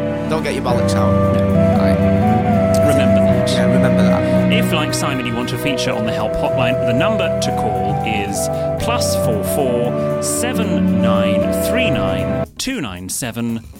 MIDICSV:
0, 0, Header, 1, 5, 480
1, 0, Start_track
1, 0, Key_signature, 1, "minor"
1, 0, Tempo, 873362
1, 369, Time_signature, 3, 2, 24, 8
1, 2294, Tempo, 938967
1, 3254, Tempo, 914634
1, 4214, Tempo, 882353
1, 6694, End_track
2, 0, Start_track
2, 0, Title_t, "Flute"
2, 0, Program_c, 0, 73
2, 0, Note_on_c, 0, 74, 82
2, 125, Note_off_c, 0, 74, 0
2, 375, Note_on_c, 0, 74, 91
2, 853, Note_on_c, 0, 76, 93
2, 861, Note_off_c, 0, 74, 0
2, 951, Note_on_c, 0, 78, 71
2, 959, Note_off_c, 0, 76, 0
2, 973, Note_on_c, 0, 76, 96
2, 982, Note_off_c, 0, 78, 0
2, 1066, Note_on_c, 0, 74, 60
2, 1075, Note_off_c, 0, 76, 0
2, 1097, Note_on_c, 0, 76, 86
2, 1105, Note_off_c, 0, 74, 0
2, 1221, Note_on_c, 0, 78, 95
2, 1230, Note_off_c, 0, 76, 0
2, 1334, Note_off_c, 0, 78, 0
2, 1339, Note_on_c, 0, 76, 101
2, 1828, Note_on_c, 0, 75, 80
2, 1836, Note_off_c, 0, 76, 0
2, 2780, Note_off_c, 0, 75, 0
2, 3028, Note_on_c, 0, 75, 66
2, 3073, Note_on_c, 0, 76, 47
2, 3081, Note_off_c, 0, 75, 0
2, 3107, Note_on_c, 0, 75, 67
2, 3115, Note_off_c, 0, 76, 0
2, 3157, Note_on_c, 0, 72, 47
2, 3165, Note_off_c, 0, 75, 0
2, 3193, Note_on_c, 0, 75, 69
2, 3200, Note_off_c, 0, 72, 0
2, 3266, Note_on_c, 0, 76, 73
2, 3274, Note_off_c, 0, 75, 0
2, 3982, Note_on_c, 0, 78, 67
2, 3990, Note_off_c, 0, 76, 0
2, 4223, Note_on_c, 0, 79, 80
2, 4232, Note_off_c, 0, 78, 0
2, 4471, Note_on_c, 0, 76, 69
2, 4479, Note_off_c, 0, 79, 0
2, 4708, Note_off_c, 0, 76, 0
2, 4715, Note_on_c, 0, 74, 76
2, 5079, Note_on_c, 0, 76, 70
2, 5087, Note_off_c, 0, 74, 0
2, 5155, Note_off_c, 0, 76, 0
2, 5155, Note_on_c, 0, 76, 53
2, 5196, Note_on_c, 0, 74, 77
2, 5204, Note_off_c, 0, 76, 0
2, 5767, Note_off_c, 0, 74, 0
2, 5909, Note_on_c, 0, 74, 87
2, 6145, Note_on_c, 0, 76, 88
2, 6153, Note_off_c, 0, 74, 0
2, 6694, Note_off_c, 0, 76, 0
2, 6694, End_track
3, 0, Start_track
3, 0, Title_t, "Harp"
3, 0, Program_c, 1, 46
3, 0, Note_on_c, 1, 26, 67
3, 0, Note_on_c, 1, 38, 63
3, 0, Note_on_c, 1, 50, 54
3, 0, Note_on_c, 1, 52, 55
3, 0, Note_on_c, 1, 59, 58
3, 133, Note_on_c, 1, 57, 61
3, 372, Note_on_c, 1, 28, 63
3, 377, Note_on_c, 1, 40, 66
3, 397, Note_off_c, 1, 26, 0
3, 397, Note_off_c, 1, 38, 0
3, 397, Note_off_c, 1, 50, 0
3, 397, Note_off_c, 1, 52, 0
3, 415, Note_off_c, 1, 59, 0
3, 607, Note_on_c, 1, 47, 54
3, 847, Note_on_c, 1, 52, 62
3, 1085, Note_on_c, 1, 55, 60
3, 1571, Note_on_c, 1, 59, 56
3, 1799, Note_off_c, 1, 47, 0
3, 1802, Note_on_c, 1, 35, 60
3, 1805, Note_on_c, 1, 47, 60
3, 1834, Note_off_c, 1, 28, 0
3, 1834, Note_off_c, 1, 40, 0
3, 1834, Note_off_c, 1, 52, 0
3, 1834, Note_off_c, 1, 55, 0
3, 1963, Note_off_c, 1, 57, 0
3, 2048, Note_on_c, 1, 54, 54
3, 2295, Note_on_c, 1, 63, 53
3, 2528, Note_on_c, 1, 66, 50
3, 3013, Note_on_c, 1, 71, 50
3, 3209, Note_off_c, 1, 59, 0
3, 3249, Note_on_c, 1, 40, 50
3, 3280, Note_off_c, 1, 35, 0
3, 3280, Note_off_c, 1, 47, 0
3, 3280, Note_off_c, 1, 54, 0
3, 3280, Note_off_c, 1, 63, 0
3, 3495, Note_on_c, 1, 47, 42
3, 3735, Note_on_c, 1, 55, 42
3, 3766, Note_off_c, 1, 66, 0
3, 3978, Note_on_c, 1, 59, 47
3, 4082, Note_off_c, 1, 71, 0
3, 4212, Note_on_c, 1, 50, 48
3, 4240, Note_off_c, 1, 47, 0
3, 4240, Note_off_c, 1, 55, 0
3, 4448, Note_off_c, 1, 59, 0
3, 4450, Note_on_c, 1, 59, 50
3, 4703, Note_on_c, 1, 42, 58
3, 4730, Note_off_c, 1, 40, 0
3, 4730, Note_off_c, 1, 50, 0
3, 4942, Note_on_c, 1, 50, 46
3, 5185, Note_on_c, 1, 57, 53
3, 5424, Note_on_c, 1, 62, 47
3, 5663, Note_on_c, 1, 54, 58
3, 5900, Note_off_c, 1, 62, 0
3, 5902, Note_on_c, 1, 62, 57
3, 6135, Note_on_c, 1, 40, 61
3, 6140, Note_off_c, 1, 59, 0
3, 6166, Note_off_c, 1, 42, 0
3, 6166, Note_off_c, 1, 50, 0
3, 6166, Note_off_c, 1, 54, 0
3, 6373, Note_on_c, 1, 48, 48
3, 6613, Note_on_c, 1, 60, 57
3, 6694, Note_off_c, 1, 40, 0
3, 6694, Note_off_c, 1, 48, 0
3, 6694, Note_off_c, 1, 57, 0
3, 6694, Note_off_c, 1, 60, 0
3, 6694, Note_off_c, 1, 62, 0
3, 6694, End_track
4, 0, Start_track
4, 0, Title_t, "String section"
4, 0, Program_c, 2, 48
4, 0, Note_on_c, 2, 38, 63
4, 0, Note_on_c, 2, 45, 59
4, 0, Note_on_c, 2, 52, 73
4, 353, Note_off_c, 2, 45, 0
4, 353, Note_off_c, 2, 52, 0
4, 355, Note_off_c, 2, 38, 0
4, 374, Note_on_c, 2, 40, 65
4, 375, Note_on_c, 2, 47, 69
4, 375, Note_on_c, 2, 55, 76
4, 1794, Note_off_c, 2, 40, 0
4, 1795, Note_off_c, 2, 55, 0
4, 1803, Note_on_c, 2, 54, 60
4, 1805, Note_on_c, 2, 63, 68
4, 3236, Note_off_c, 2, 47, 0
4, 3238, Note_off_c, 2, 54, 0
4, 3239, Note_off_c, 2, 63, 0
4, 3257, Note_on_c, 2, 50, 44
4, 3259, Note_on_c, 2, 40, 51
4, 3263, Note_on_c, 2, 55, 56
4, 4690, Note_off_c, 2, 50, 0
4, 4691, Note_off_c, 2, 40, 0
4, 4693, Note_off_c, 2, 55, 0
4, 4705, Note_on_c, 2, 50, 56
4, 4707, Note_on_c, 2, 42, 66
4, 4709, Note_on_c, 2, 57, 64
4, 6126, Note_off_c, 2, 50, 0
4, 6127, Note_off_c, 2, 42, 0
4, 6141, Note_on_c, 2, 48, 59
4, 6147, Note_on_c, 2, 55, 58
4, 6148, Note_on_c, 2, 40, 65
4, 6694, Note_off_c, 2, 40, 0
4, 6694, Note_off_c, 2, 48, 0
4, 6694, Note_off_c, 2, 55, 0
4, 6694, Note_off_c, 2, 57, 0
4, 6694, End_track
5, 0, Start_track
5, 0, Title_t, "Cello"
5, 0, Program_c, 3, 42
5, 0, Note_on_c, 3, 45, 75
5, 127, Note_off_c, 3, 45, 0
5, 373, Note_on_c, 3, 43, 79
5, 848, Note_off_c, 3, 43, 0
5, 848, Note_on_c, 3, 43, 82
5, 947, Note_on_c, 3, 45, 54
5, 955, Note_off_c, 3, 43, 0
5, 972, Note_on_c, 3, 43, 92
5, 980, Note_off_c, 3, 45, 0
5, 1054, Note_on_c, 3, 42, 63
5, 1063, Note_off_c, 3, 43, 0
5, 1082, Note_on_c, 3, 43, 80
5, 1091, Note_off_c, 3, 42, 0
5, 1216, Note_on_c, 3, 45, 88
5, 1224, Note_off_c, 3, 43, 0
5, 1331, Note_off_c, 3, 45, 0
5, 1336, Note_on_c, 3, 43, 72
5, 1817, Note_on_c, 3, 42, 71
5, 1825, Note_off_c, 3, 43, 0
5, 2775, Note_off_c, 3, 42, 0
5, 6694, End_track
0, 0, End_of_file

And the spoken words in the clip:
don't get your bollocks out. No. Like, I Remember think- that. Yeah, remember that. If, like Simon, you want to feature on the help hotline, the number to call is plus four four seven nine three nine two nine seven